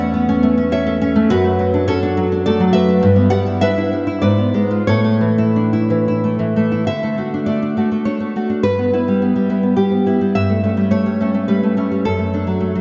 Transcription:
Already playing: E2 A3 A4 D5 F#5
0.00 C#4
0.14 B3
0.29 C#4
0.43 A3
0.58 C#4
0.72 A3 C#5 E5
0.86 A4
1.01 C#4
1.16 A3
1.30 F#2 F#4 B4
1.44 A3
1.59 F#3
1.74 D4
1.87 C#4 A4 C#5
2.03 D4
2.17 F#3
2.32 D4
2.46 A3 A4 D5
2.60 F#3
2.73 A3 B4 E5
2.88 D4
3.03 G2
3.16 B3
3.30 G3 D5 F#5
3.47 E4
3.61 D4 B4 E5
3.78 E4
3.93 G3
4.07 E4
4.22 G#2 B4 D5
4.38 B3
4.54 G#3
4.71 F4
4.87 A2 A4 C#5
5.05 A3
5.21 E3
5.38 E4
5.56 D4
5.73 E4
5.90 E3
6.08 E4
6.24 A3
6.39 E3
6.56 A3
6.72 E4
6.87 D3 E5
7.03 A3
7.18 A3 F#4
7.34 D4
7.46 A3 D5
7.62 D4
7.77 A3 F#4
7.92 A3
8.05 D4 C#5
8.20 A3
8.36 A3 F#4
8.50 D4
8.63 G2 B4
8.79 B3
8.93 B3 E4
9.08 G3
9.22 B3
9.36 G3
9.49 B3 E4
9.63 B3
9.76 G3 G4
9.92 B3
10.06 B3 E4
10.21 G3
10.35 G2 E5
10.50 A3
10.63 A3 C#4
10.77 G3
10.91 A3 C#5
11.06 G3
11.20 A3 C#4
11.34 A3
11.48 G3 B4
11.63 A3
11.77 A3 C#4
11.91 G3
12.05 F#2 A4
12.19 A3
12.33 A3 D4
12.47 F#3
12.60 A3
12.75 F#3

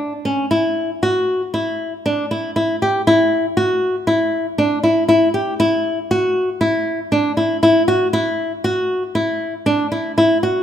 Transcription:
Already playing: D4
0.25 C#4
0.51 E4
1.03 F#4
1.54 E4
2.06 D4
2.31 E4
2.56 E4
2.82 G4
3.07 E4
3.57 F#4
4.07 E4
4.58 D4
4.84 E4
5.09 E4
5.34 G4
5.60 E4
6.11 F#4
6.61 E4
7.12 D4
7.37 E4
7.63 E4
7.88 F#4
8.13 E4
8.64 F#4
9.15 E4
9.66 D4
9.92 E4
10.18 E4
10.43 F#4

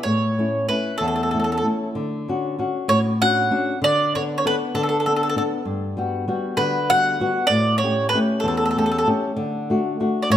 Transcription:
0.03 A2 C#5
0.39 A3 C#4 E4
0.69 A3 C#4 E4 B4
0.98 E2 A4
1.08 A4
1.16 A4
1.23 A4
1.31 A3 C#4 E4 A4
1.40 A4
1.44 A4
1.52 A4
1.58 A4
1.64 A3 C#4 E4
1.95 D3
2.28 C#4 D4 F#4
2.58 C#4 D4 F#4
2.88 A2 C#5
3.22 C#4 D4 F#4 F#5
3.51 C#4 D4 F#4
3.82 D3 D5
4.15 B3 D4 A4 C#5
4.38 C#5
4.45 B3 D4 A4 B4
4.75 D3 A4
4.83 A4
4.89 A4
5.00 A4
5.06 B3 D4 A4
5.16 A4
5.23 A4
5.29 A4
5.36 B3 D4 A4
5.65 G2
5.97 G3 B3 F#4
6.28 G3 B3 F#4
6.57 D3 B4
6.90 G3 B3 F#4 F#5
7.20 G3 B3 F#4
7.47 A2 D5
7.78 C#5
7.83 A3 C#4 G4
8.09 B4
8.14 A3 C#4 G4
8.40 E2 A4
8.48 A4
8.57 A4
8.66 A4
8.71 A4
8.77 A3 C#4 G4 A4
8.86 A4
8.91 A4
8.98 A4
9.07 A3 C#4 G4
9.36 D3
9.70 A3 D4 F#4
10.00 A3 D4 F#4
10.22 D5
10.30 A2 C#5

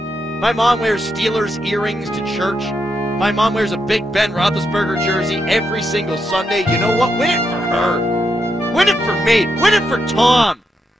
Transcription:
Already playing: D#2 A#2 D#3 G3 G4 D#5
0.60 A#4
0.89 A#4
1.77 G4
2.05 C#2 C#3 G#3 F4 G#4
2.34 G#4
2.63 F4
4.36 D#2 A#2 D#3 G3 D#4 A#4
4.95 F5
5.14 D#5
5.34 G5
5.52 G5
5.80 G5
6.09 D#5
6.29 A#5
6.48 G5
6.65 A#1 A#2 D3 A#3 F4 F5
7.24 F5
7.44 D5
7.63 F5
8.39 F5
8.60 D5
8.78 D5
8.97 D#2 A#2 D#3 G3 G4 A#4
9.55 A#2 D#3 G3 G4 A#4
9.76 D#5
9.96 A#4
10.14 A#2 D#3 G3 G4

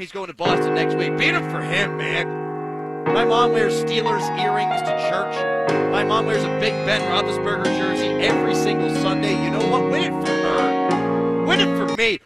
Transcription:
0.45 D#3 G#3 C4 F#4
3.06 D#3 A#3 C#4 F#4
4.06 A#5
4.22 G#5
4.38 F#5
4.71 F5
4.87 D#5
5.04 D#5
5.36 C#5
5.67 G#1 G#2 D#3 G#3 C4 F#4
6.18 G#1
6.34 C4
6.67 F#1 G#4
6.99 G#1 F#3
7.48 A#1
7.65 C4 D#4 G#4
7.97 G#1 C4
8.28 D#2 D#3 A#3 C#4 F#4
8.79 C#2
8.95 C#4
9.27 D#2 A#4
9.60 A#1 F#3
10.09 C#2
10.25 C#4 D#4 A#4 C#5
10.58 C#4 F#5
10.89 A#1 A#2 F3 A#3 C#4 G#4
11.39 A#1
11.56 C#4
11.88 G#1 A#4

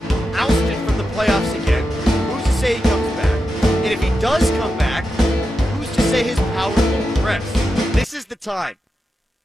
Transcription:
Already playing: C#4
0.10 A1 A2, kick, snare
0.32 muted upright bass stroke, snare
0.41 snare
0.49 C#2 E3 A3 C#4 E4, kick, snare, hi-hat pedal
0.72 C#4 E4, snare
0.89 G1 E2, kick, snare
1.11 muted upright bass stroke, snare
1.27 A1 E3 A3 C#4 E4, kick, snare, hi-hat pedal
1.50 C#4 E4, muted upright bass stroke, snare
1.59 snare
1.67 D2 D3, kick, snare
1.90 muted upright bass stroke, snare
1.98 snare
2.06 F#2 D3 A3 D4 F#4, kick, snare, hi-hat pedal
2.28 D4 F#4, muted upright bass stroke, snare
2.37 snare
2.45 B1 A2, kick, snare
2.67 muted upright bass stroke, snare
2.84 D2 D3 A3 D4 F#4, kick, snare, hi-hat pedal
3.07 D4 F#4, muted upright bass stroke, snare
3.15 snare
3.23 D2 D3, kick, snare
3.45 muted upright bass stroke, snare
3.55 snare
3.62 F#2 D3 A3 D4 F#4, kick, snare, hi-hat pedal
3.85 D4 F#4, muted upright bass stroke, snare
3.94 snare
4.02 B1 A2, kick, snare
4.25 snare
4.33 snare
4.41 D2 D3 A3 D4 F#4, kick, snare, hi-hat pedal
4.63 D4 F#4, snare
4.80 A1 A2, kick, snare
5.03 muted upright bass stroke, snare
5.11 snare
5.19 C#2 E3 A3 C#4 E4, kick, snare, hi-hat pedal
5.42 C#4 E4, snare
5.58 G1 E2, kick, snare
5.81 muted upright bass stroke, snare
5.98 A1 E3 A3 C#4 E4, kick, snare, hi-hat pedal
6.21 C#4 E4, snare
6.37 A1 A2, kick, snare
6.60 muted upright bass stroke, snare
6.69 snare
6.76 C#2 E3 A3 C#4 E4, kick, snare, hi-hat pedal
6.99 C#4 E4, snare
7.08 snare
7.15 G1 G2, kick, snare
7.38 muted upright bass stroke, snare
7.55 F#1 F#2, kick, snare, hi-hat pedal
7.78 muted upright bass stroke, snare
7.94 E1 E2, kick, snare

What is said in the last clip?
ousted from the playoffs again, who's to say he comes back? And if he does come back, who's to say his powers won't regress? This is the time.